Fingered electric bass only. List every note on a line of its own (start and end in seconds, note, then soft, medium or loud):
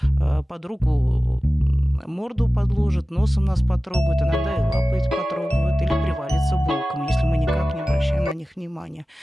0.03 0.37 C#2 medium
0.81 1.35 B1 loud
1.43 1.58 D2 medium
1.60 1.94 C#2 medium
2.38 2.72 B1 loud
2.77 2.97 D2 medium
3.17 3.51 C#2 medium
3.56 3.76 B1 loud
3.95 4.49 C#2 loud
4.57 4.71 A1 medium
4.73 5.08 B1 medium
5.53 5.87 C#2 loud
5.91 6.11 D2 medium
6.31 6.65 C#2 medium
7.10 7.44 B1 loud
7.48 7.68 D2 medium
7.88 8.22 C#2 medium